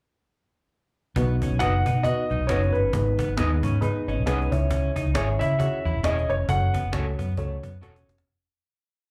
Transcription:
1.16 fingered electric bass B1, upright piano B2 B3 D#4 F#4 B4, clean electric guitar B3, cajon bass
1.42 clean electric guitar C#4, cajon bass
1.51 fingered electric bass B1, cajon slap
1.59 fingered electric bass F#1, upright piano B3 D#4 F#4 B4, clean electric guitar D#4 F#4 B4 D#5, grand piano F#5, cajon slap
1.86 fingered electric bass B2, clean electric guitar D#4, cajon bass
2.03 upright piano B3 D#4 F#4 B4, clean electric guitar F#4, grand piano D#5, cajon bass, cajon slap
2.30 fingered electric bass B1, clean electric guitar D#4, cajon slap
2.39 fingered electric bass B1
2.47 fingered electric bass F#1, upright piano B3 D#4 F#4 B4, clean electric guitar C#4 D#4 F#4 B4 D#5, grand piano C#5, cajon slap
2.62 cajon slap
2.73 fingered electric bass G1, grand piano B4, cajon slap
2.92 fingered electric bass G#1, upright piano G#2 B3 D#4 G#4 B4, cajon bass
3.19 clean electric guitar B3, cajon bass
3.29 fingered electric bass G#1, cajon slap
3.37 fingered electric bass D#2, upright piano B3 D#4 G#4 B4, clean electric guitar B3 D#4 G#4 B4 D#5, cajon slap
3.63 fingered electric bass G#2, clean electric guitar C#4, upright piano C#6, cajon bass
3.81 upright piano B3 D#4 G#4 B4 B5, clean electric guitar D#4, cajon bass, cajon slap
4.08 fingered electric bass G#1, clean electric guitar C#4, upright piano D#5, cajon slap
4.17 fingered electric bass B1
4.26 fingered electric bass C2, upright piano B3 D#4 G#4 B4 F#5, clean electric guitar C#4 D#4 G#4 B4 D#5, cajon slap
4.41 cajon slap
4.51 fingered electric bass C#2, upright piano C#3 C#4 E4 G#4 C#5 E5, cajon bass
4.71 clean electric guitar C#4, cajon bass
4.96 clean electric guitar D#4, cajon bass
5.06 fingered electric bass C#2, cajon slap
5.14 fingered electric bass G#1, clean electric guitar C#4 E4 G#4 C#5, upright piano C#4 E4 G#4 C#5, cajon slap
5.39 fingered electric bass C#3, clean electric guitar E4, grand piano E5, cajon bass
5.59 upright piano C#4 E4 G#4 C#5, clean electric guitar F#4, cajon bass, cajon slap
5.85 fingered electric bass E2, clean electric guitar E4, cajon slap
5.95 fingered electric bass E1
6.03 fingered electric bass E1, clean electric guitar C#4 E4 G#4 C#5, upright piano C#4 E4 G#4 C#5, grand piano D#5, cajon slap
6.18 cajon slap
6.29 fingered electric bass F1, grand piano C#5, cajon slap
6.49 fingered electric bass F#1, upright piano C#4 F#4 A4 C#5, grand piano F#5, cajon bass
6.74 clean electric guitar B3, cajon bass
6.84 fingered electric bass F#1
6.92 fingered electric bass C#2, clean electric guitar A3 C#4 F#4 A4 C#5, upright piano C#4 F#4 A4 C#5, cajon slap
7.19 fingered electric bass F#2, clean electric guitar B3, cajon bass
7.30 cajon slap
7.37 fingered electric bass C#2, clean electric guitar A3, upright piano C#4 F#4 A4 C#5, cajon bass, cajon slap
7.63 fingered electric bass F#2, clean electric guitar B3, cajon bass
7.81 fingered electric bass E1, clean electric guitar C#4 F#4 A4 C#5, upright piano C#4 F#4 A4 C#5, cajon slap
7.96 cajon slap
8.07 fingered electric bass F1, cajon slap
8.18 cajon slap

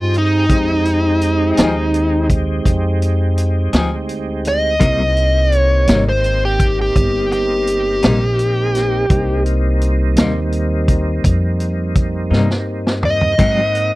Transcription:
Already playing: upright bass G2, tonewheel organ C4 D#4 G4 G#4, lead electric guitar F4
0.14 lead electric guitar D#4, closed hi-hat
0.49 upright bass F2, tonewheel organ G#3 C4 D#4 G4, kick, closed hi-hat
0.85 closed hi-hat
1.21 closed hi-hat
1.57 upright bass D#2, clean electric guitar F3 C4 D#4 G#4, snare, closed hi-hat
1.94 closed hi-hat
2.30 kick, closed hi-hat
2.65 upright bass F2, kick, closed hi-hat
3.02 closed hi-hat
3.38 closed hi-hat
3.73 upright bass D2, clean electric guitar F3 C4 D#4 G#4, snare, closed hi-hat
4.09 closed hi-hat
4.45 lead electric guitar D#5, closed hi-hat
4.79 upright bass C2, clean electric guitar C3 G3 A#3 D#4, tonewheel organ A#3 C4 D#4 G4, kick, closed hi-hat
5.17 closed hi-hat
5.52 lead electric guitar C#5, closed hi-hat
5.87 upright bass G#1, clean electric guitar C3 G3 A#3 D#4, snare, closed hi-hat
6.09 lead electric guitar C5
6.24 closed hi-hat
6.45 lead electric guitar G4
6.60 kick, closed hi-hat
6.81 lead electric guitar G4
6.96 upright bass G1, kick, closed hi-hat
7.32 lead electric guitar G4, closed hi-hat
7.67 closed hi-hat
8.03 upright bass A#1, clean electric guitar C3 G3 A#3 D#4, snare, closed hi-hat
8.39 closed hi-hat
8.75 snare, closed hi-hat
9.10 upright bass C2, tonewheel organ G3 A#3 C4 D#4, kick, closed hi-hat
9.46 closed hi-hat
9.81 closed hi-hat
10.16 upright bass D#2, clean electric guitar C3 G3 A#3 D#4, snare, closed hi-hat
10.52 closed hi-hat
10.88 kick, closed hi-hat
11.24 upright bass F2, kick, closed hi-hat
11.60 closed hi-hat
11.95 kick, closed hi-hat
12.30 upright bass G2, clean electric guitar C3 G3 A#3 D#4, snare
12.50 snare
12.87 snare
13.03 lead electric guitar D#5, floor tom
13.21 floor tom
13.38 clean electric guitar G#2 F#3 C4 D#4, upright bass G#2, tonewheel organ A#3 C4 D#4 F#5, kick, closed hi-hat, crash
13.75 closed hi-hat

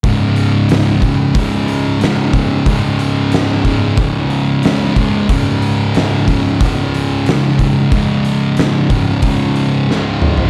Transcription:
0.04 distorted electric guitar C#2 G#2 C#3, kick, open hi-hat
0.36 open hi-hat
0.69 snare, open hi-hat
1.02 distorted electric guitar C#2 G#2 C#3, kick, open hi-hat
1.34 distorted electric guitar C#2 G#2 C#3, kick, open hi-hat
1.68 open hi-hat
2.00 distorted electric guitar C#2 G#2 C#3, snare, open hi-hat
2.33 kick, open hi-hat
2.66 distorted electric guitar C#2 G#2 C#3, kick, open hi-hat
2.99 open hi-hat
3.32 snare, open hi-hat
3.65 distorted electric guitar C#2 G#2 C#3, kick, open hi-hat
3.97 distorted electric guitar C#2 G#2, kick, open hi-hat
4.01 distorted electric guitar C#3
4.30 open hi-hat
4.63 distorted electric guitar C#2 G#2 C#3, snare, open hi-hat
4.96 kick, open hi-hat
5.29 distorted electric guitar C#2 G#2 C#3, kick, open hi-hat
5.62 open hi-hat
5.95 snare, open hi-hat
6.28 distorted electric guitar C#2 G#2 C#3, kick, open hi-hat
6.61 distorted electric guitar C#2 G#2 C#3, kick, open hi-hat
6.94 open hi-hat
7.26 distorted electric guitar C#2 G#2 C#3, snare, open hi-hat
7.59 kick, open hi-hat
7.92 distorted electric guitar C#2 G#2 C#3, kick, open hi-hat
8.25 open hi-hat
8.57 snare, open hi-hat
8.90 distorted electric guitar C#2 G#2 C#3, kick, open hi-hat
9.22 distorted electric guitar C#2 G#2 C#3, kick, open hi-hat
9.56 open hi-hat
9.89 distorted electric guitar C#2 G#2 C#3, snare
10.22 mid tom
10.37 floor tom

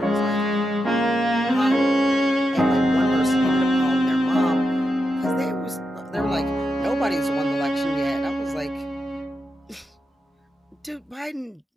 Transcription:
Already playing: grand piano A#1 A#2 F4 A#4
0.00 grand piano G#3 C#4 F4 C#5, cello G#3
0.85 grand piano G#3 C#4 F4 A#4, cello A#3
1.49 cello C4
1.70 grand piano G#3 C#4 F4 A#4, cello C#4
1.78 grand piano C5
2.57 grand piano G#1 G#2 F#3 C4 D#4 G#4, cello C4
3.00 grand piano F#3 C4 D#4 G#4
3.44 grand piano F#3 C4 D#4 F#4
4.34 grand piano F#3 C4 D#4 G#4
5.23 grand piano F#3 C4 D#4 A#4
6.13 grand piano C#2 F3 G#3
6.18 grand piano C#4 G#4, cello C#4

